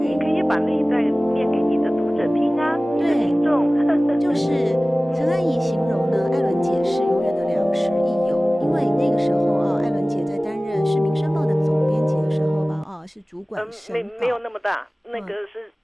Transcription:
<<
  \new Staff \with { instrumentName = "French horn" } { \time 12/8 \key bes \mixolydian \tempo 4. = 56 ees'4 d'8 f'1 r8 | g'8 c''4 bes'4 g'8 f'8 g'8 ees''8 d''8 c''4 | aes'8 c''4 bes'4 aes'8 g'8 aes'8 bes'8 c''8 bes'8 r8 | }
  \new Staff \with { instrumentName = "French horn" } { \time 12/8 \key bes \mixolydian c'4 r8 c'8 d'8 ees'8 d'8 c'8 d'8 d'4. | c'1. | f'2~ f'8 r8 ees'2. | }
  \new Staff \with { instrumentName = "French horn" } { \clef bass \time 12/8 \key bes \mixolydian a2. bes4. f4. | bes1~ bes8 aes4.~ | aes2~ aes8 r8 g2. | }
  \new Staff \with { instrumentName = "French horn" } { \clef bass \time 12/8 \key bes \mixolydian f,2. bes,2. | e2. f2. | d2~ d8 r8 ees2. | }
>>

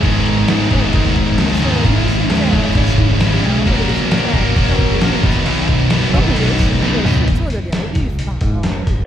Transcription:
<<
  \new Staff \with { instrumentName = "Distorted electric guitar" } { \time 4/4 \key b \major \tempo 4 = 132 <gis, dis gis b dis' gis'>4 <gis, dis gis b dis' gis'>8 <gis, dis gis b dis' gis'>8 <gis, dis gis b dis' gis'>4 <gis, dis gis b dis' gis'>8 <gis, dis gis b dis' gis'>8 | <gis, cis gis cis' e' gis'>4 <gis, cis gis cis' e' gis'>8 <gis, cis gis cis' e' gis'>8 <gis, cis gis cis' e' gis'>4 <gis, cis gis cis' e' gis'>8 <gis, cis gis cis' e' gis'>8 | <ais cis' fis' ais'>4 <ais cis' fis' ais'>8 <ais cis' fis' ais'>8 <ais cis' fis' ais'>4 <ais cis' fis' ais'>8 <b, dis fis b dis' b'>8 | <b, dis fis b dis' b'>4 <b, dis fis b dis' b'>8 <b, dis fis b dis' b'>8 <b, dis fis b dis' b'>4 <b, dis fis b dis' b'>8 <b, dis fis b dis' b'>8 |
r1 | }
  \new Staff \with { instrumentName = "Picked electric bass" } { \clef bass \time 4/4 \key b \major gis,,8 gis,,8 gis,8 fis,,8 dis,8 gis,,8 cis,8 dis,8 | gis,,8 gis,,8 dis,8 gis,,8 gis,,8 gis,,8 gis,,8 b,,8 | ais,,8 ais,,8 ais,8 gis,,8 e,,8 ais,,8 ais,,8 b,,8 | b,,8 b,,8 fis,,8 b,,8 b,,8 b,,8 b,,8 b,,8 |
fis,,8 fis,,8 fis,,8 cis,8 b,,8 gis,8 fis,8 fis,,8 | }
  \new DrumStaff \with { instrumentName = "Drums" } \drummode { \time 4/4 <cymc bd>8 cymc8 <cymc sn>8 <cymc bd>8 <cymc bd>8 <cymc bd>8 <cymc sn>16 sn16 cymc8 | <cymc bd>8 cymc8 <cymc sn>8 <cymc bd>8 <cymc bd>8 <cymc bd>8 <cymc sn>16 sn16 cymc8 | <cymc bd>8 cymc8 <cymc sn>8 <cymc bd>8 <cymc bd>8 <cymc bd>8 <cymc sn>8 <cymc bd>8 | cymc8 <cymc bd>8 <cymc sn>8 <cymc bd>8 cymc8 <cymc bd>8 sn8 toml16 tomfh16 |
<hho bd>8 hho8 <hho sn>8 <hho bd>8 hho8 <hho bd>8 <hho sn>8 <hho bd>8 | }
>>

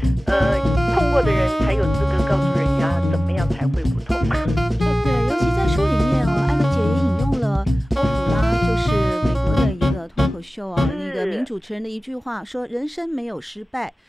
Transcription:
<<
  \new Staff \with { instrumentName = "Tenor saxophone" } { \time 4/4 \key bes \minor \tempo 4 = 126 r8 des'4 f'4 ees'4 des'8~ | des'2.~ des'8 r8 | r8 f'8 ees'8 f'8 aes'8 aes'8 f'4 | ees'4 f'8. des'4. r8. |
r8 des'4 f'4 ees'4 des'8 | des'16 r16 des'16 r8 des'16 r4 des'16 r4 r16 | }
  \new Staff \with { instrumentName = "Clean electric guitar" } { \clef bass \time 4/4 \key bes \minor c8 r16 des8 ees8 r16 f8 des8 r16 c8 ees16~ | ees16 r16 des8 f8 r16 des8 ees8 r16 des8 c8 | c8 r16 des8 ees8 r16 f8 des8 r16 c8 ees16~ | ees16 r16 des8 f8 r16 des8 ees8 r16 des8 r8 |
c8 r16 des8 ees8 r16 f8 des8 r16 c8 ees16 | <c des f>16 r16 <c des f>16 r8 <c des f>16 r4 <c des f>16 r4 r16 | }
  \new Staff \with { instrumentName = "Fingered electric bass" } { \clef bass \time 4/4 \key bes \minor bes,,16 r8 bes,16 r16 bes,,8. bes,,8 bes,,8 r16 bes,,8 aes,,16 | des,8 r16 des8 des8. f,4 aes,,16 r16 des16 r16 | bes,,16 r8 bes,16 r16 bes,,8. bes,,8 bes,,8 r16 bes,,8 c,16 | des,8 r16 des8 des8. f,4 aes,,16 r16 des16 r16 |
bes,,16 r8 bes,16 r16 bes,,8. bes,,8 bes,,8 r16 bes,,8 aes,,16 | des,16 r16 des,16 r8 des,16 r4 des,16 r4 r16 | }
  \new DrumStaff \with { instrumentName = "Drums" } \drummode { \time 4/4 <hh bd>16 <hh sn>16 <hh bd sn>16 <bd sn>16 <hh bd>16 sn16 <hho bd>16 <hh sn>16 hh16 <hh sn>16 hh16 sn16 hh16 sn16 hh16 <hh bd>16 | <hh bd>16 <hh sn>16 <hh bd sn>16 <hh bd sn>16 hh16 <hh sn>16 <hho bd>16 sn16 hh16 <hh sn>16 hh16 hh16 <hh sn>16 <hh sn>16 hh16 <bd sn>16 | <hh bd>16 <hh sn>16 <hh bd sn>16 <bd sn>16 <hh bd>16 sn16 <hho bd>16 <hh sn>16 hh16 hh16 hh8 <hh sn>16 sn16 hh16 <hh bd sn>16 | <hh bd>16 hh16 <hh bd sn>16 <hh bd sn>16 <hh bd>16 <hh sn>16 <hho bd>16 sn16 hh16 hh16 <hh sn>16 hh16 hh16 <hh sn>16 hh16 bd16 |
<hh bd>16 hh16 <hh bd sn>16 <bd sn>16 <hh bd>16 sn16 <hho bd>16 <hh sn>16 hh16 hh16 hh8 hh16 sn16 hh16 <hh bd>16 | <bd sn>8 <bd sn>8 r16 <bd sn>8. r8 <bd sn>8 r4 | }
>>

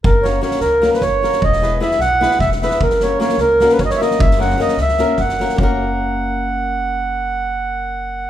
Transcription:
<<
  \new Staff \with { instrumentName = "Accordion" } { \time 7/8 \key fis \mixolydian \tempo 4 = 152 ais'8 cis''8 cis''8 ais'8. b'16 cis''4 | dis''4 e''8 fis''4 e''8 e''8 | ais'8 cis''8 cis''8 ais'8. b'16 cis''32 dis''32 cis''32 e''32 dis''8 | e''8 fis''8 dis''8 e''4 fis''4 |
fis''2.~ fis''8~ | fis''2.~ fis''8 | }
  \new Staff \with { instrumentName = "Nylon-string guitar" } { \time 7/8 \key fis \mixolydian r8 <ais cis' fis' ais'>8 <ais cis' fis' ais'>8 r8 <ais cis' fis' ais'>8 r8 <ais cis' fis' ais'>8 | r8 <b e' gis' b'>8 <b e' gis' b'>8 r8 <b e' gis' b'>8 r8 <b e' gis' b'>8 | r8 <ais cis' fis' ais'>8 <ais cis' fis' ais'>8 r8 <ais cis' fis' ais'>8 r8 <ais cis' fis' ais'>8 | r8 <ais cis' fis' ais'>8 <ais cis' fis' ais'>8 r8 <ais cis' fis' ais'>8 r8 <ais cis' fis' ais'>8 |
<ais cis' fis' ais'>2.~ <ais cis' fis' ais'>8~ | <ais cis' fis' ais'>2.~ <ais cis' fis' ais'>8 | }
  \new Staff \with { instrumentName = "Upright bass" } { \clef bass \time 7/8 \key fis \mixolydian fis,,4. cis,4 fis,,4 | e,,4. b,,4 e,,4 | fis,,4. cis,4 fis,,4 | fis,,4. cis,4 fis,,4 |
fis,,2.~ fis,,8~ | fis,,2.~ fis,,8 | }
  \new DrumStaff \with { instrumentName = "Drums" } \drummode { \time 7/8 bd8 sn8 sn16 sn16 sn8 sn16 sn16 <bd sn>8 sn16 sn16 | bd16 sn16 sn8 sn16 sn16 sn8 sn16 sn16 <bd sn>16 sn16 sn16 sn16 | bd16 sn16 sn8 sn16 sn16 sn8 sn16 sn16 <bd sn>16 sn16 sn16 sn16 | bd16 sn16 sn16 sn16 sn16 sn16 sn16 sn16 sn8 <bd sn>16 sn16 sn16 sn16 |
bd4. r4 r4 | r4. r4 r4 | }
>>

